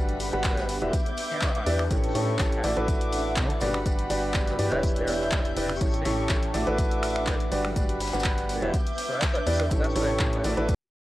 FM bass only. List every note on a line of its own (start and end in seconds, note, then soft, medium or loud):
0.00 0.30 G1 loud
0.33 0.79 G1 loud
0.82 0.90 E1 medium
1.66 1.88 E2 loud
1.91 2.13 A1 loud
2.15 2.37 A2 loud
2.39 2.62 A1 medium
2.64 2.74 A1 loud
2.77 3.59 A1 loud
3.61 3.84 G1 medium
3.86 4.08 G1 loud
4.10 4.32 G1 loud
4.35 4.57 G1 medium
4.59 4.69 G2 loud
4.72 5.54 E1 medium
5.57 5.79 E1 loud
5.81 6.03 A1 loud
6.05 6.27 A1 loud
6.30 6.52 A1 medium
6.54 6.64 A1 loud
6.67 7.49 A1 loud
7.52 7.74 G1 medium
7.76 8.11 G1 loud
8.13 8.60 G1 medium
8.62 8.70 E1 medium
9.47 9.69 E2 loud
9.71 9.93 A1 medium
9.96 10.18 A1 loud
10.20 10.42 A2 loud
10.44 10.55 A1 medium
10.57 10.75 A1 medium